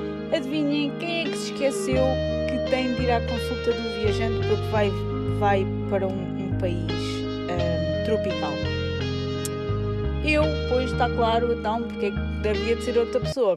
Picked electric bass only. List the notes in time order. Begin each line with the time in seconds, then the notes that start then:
Already playing: D#2
1.92 D#2
2.99 D#2
4.04 G1
4.40 G1
4.75 G#1
5.28 G#1
6.51 G#1
7.57 F1
8.63 F1
9.69 G#1
10.04 C#2
10.40 D#2
10.93 D#2
12.16 D#2
13.22 D#2